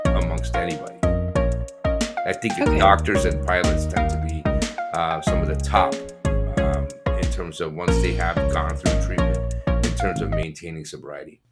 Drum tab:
CC |----------------|----------------|----------------|x---------------|
HH |xxx-xxx-xxx-x-x-|xxx-xxx-xxx-x-x-|x-x-xxx-xxx-----|xxx-xxx-xxx-x-x-|
SD |----o-------o--o|------o-----o---|----o------ro---|------o-----o---|
BD |o-----o-o--o----|o--o--o-o--o----|o-----o-o--oo---|o--o--o-o--o----|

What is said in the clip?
amongst anybody. I think okay. doctors and pilots tend to be uh, some of the top um, in terms of once they have gone through treatment in terms of maintaining sobriety.